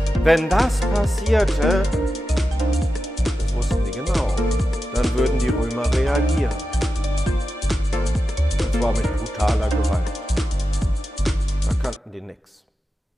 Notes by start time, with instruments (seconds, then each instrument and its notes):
Already playing: sub bass G1, string machine A#4 A#5
0.06 synth pluck D5, closed hi-hat
0.15 sub bass G1, synth stab A#3 F4 C5, kick
0.37 open hi-hat
0.51 sub bass G1, closed hi-hat
0.59 kick, snare
0.82 synth stab A#3 F4 A4, synth pluck C5, cross-stick, open hi-hat
0.95 sub bass A#1, closed hi-hat
1.04 kick
1.18 cross-stick, closed hi-hat
1.26 sub bass D2, synth pluck D5, open hi-hat
1.40 sub bass G1, closed hi-hat
1.48 synth pluck C5, snare
1.62 synth stab A#3 F4 A4, synth pluck C5, cross-stick, closed hi-hat
1.71 open hi-hat
1.84 synth pluck C5, closed hi-hat
1.92 sub bass C2, synth stab D4 D#4 A#4, synth pluck C5, string machine D5 D6, kick, shaker
2.07 shaker
2.15 open hi-hat
2.29 sub bass C2, synth pluck D#5, closed hi-hat, shaker
2.37 synth pluck D#5, kick, snare, shaker
2.51 synth pluck G5, shaker
2.60 synth stab D4 D#4 C5, synth pluck F5, open hi-hat
2.73 sub bass D#2, synth pluck F5, closed hi-hat, shaker
2.82 kick, shaker
2.95 cross-stick, closed hi-hat, shaker
3.04 open hi-hat
3.17 sub bass A#1, closed hi-hat, shaker
3.26 kick, snare, shaker
3.40 sub bass G1, closed hi-hat, shaker
3.48 open hi-hat
3.62 closed hi-hat, shaker
3.71 sub bass G1, synth stab A#3 F4 C5, synth pluck A#4, kick, shaker
3.85 shaker
3.93 open hi-hat
4.06 sub bass G1, synth pluck C5, closed hi-hat, shaker
4.15 kick, snare, shaker
4.29 synth pluck C5, shaker
4.37 synth stab A#3 F4 A4, synth pluck A#4, open hi-hat
4.51 sub bass A#1, synth pluck A#4, closed hi-hat, shaker
4.60 kick, shaker
4.73 cross-stick, closed hi-hat, shaker
4.82 open hi-hat
4.95 sub bass F1, closed hi-hat, shaker
5.04 kick, snare, shaker
5.18 sub bass G1, synth stab A#3 F4 A4, closed hi-hat, shaker
5.26 open hi-hat
5.40 closed hi-hat, shaker
5.48 sub bass C2, synth stab D4 D#4 A#4, kick, shaker
5.62 shaker
5.71 open hi-hat
5.84 sub bass C2, synth pluck D#5, closed hi-hat, shaker
5.93 synth pluck D#5, kick, snare, shaker
6.07 synth pluck G5, shaker
6.15 synth stab D4 D#4 C5, synth pluck F5, open hi-hat
6.29 sub bass D#2, synth pluck F5, closed hi-hat, shaker
6.37 synth pluck G5, kick, shaker
6.51 cross-stick, closed hi-hat, shaker
6.59 open hi-hat
6.73 sub bass A#1, synth pluck G5, closed hi-hat, shaker
6.82 kick, snare, shaker
6.95 sub bass G1, closed hi-hat, shaker
7.04 synth pluck D5, open hi-hat
7.18 synth pluck D5, closed hi-hat, shaker
7.26 sub bass G1, synth stab A#3 F4 C5, kick, shaker
7.40 shaker
7.48 open hi-hat
7.62 sub bass G1, closed hi-hat, shaker
7.70 kick, snare, shaker
7.85 shaker
7.93 synth stab A#3 F4 A4, synth pluck C5, cross-stick, open hi-hat
8.06 sub bass A#1, closed hi-hat, shaker
8.15 kick, shaker
8.28 cross-stick, closed hi-hat, shaker
8.37 sub bass D2, synth pluck D5, open hi-hat
8.51 sub bass G1, closed hi-hat, shaker
8.59 synth pluck C5, kick, snare, shaker
8.73 synth stab A#3 F4 A4, synth pluck C5, closed hi-hat, shaker
8.82 open hi-hat
8.96 synth pluck C5, closed hi-hat, shaker
9.04 sub bass C2, synth stab D4 D#4 A#4, synth pluck C5, kick, shaker
9.18 shaker
9.26 open hi-hat
9.40 sub bass C2, synth pluck D#5, closed hi-hat, shaker
9.48 synth pluck D#5, kick, snare, shaker
9.63 synth pluck G5, shaker
9.71 synth stab D4 D#4 C5, synth pluck F5, open hi-hat
9.84 sub bass D#2, synth pluck F5, closed hi-hat, shaker
9.93 kick, shaker
10.07 cross-stick, closed hi-hat, shaker
10.15 open hi-hat
10.29 sub bass A#1, closed hi-hat, shaker
10.37 kick, snare, shaker
10.51 sub bass G1, closed hi-hat, shaker
10.60 open hi-hat
10.73 closed hi-hat, shaker
10.82 sub bass G1, kick, shaker
10.96 shaker
11.04 open hi-hat
11.17 sub bass G1, closed hi-hat, shaker
11.26 kick, snare, shaker
11.40 shaker
11.48 open hi-hat
11.62 sub bass A#1, closed hi-hat, shaker
11.70 kick, shaker
11.84 cross-stick, closed hi-hat, shaker
11.93 open hi-hat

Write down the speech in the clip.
Wenn das passierte, das wussten die genau, dann würden die Römer reagieren. Und zwar mit brutaler Gewalt. Da kannten die nichts.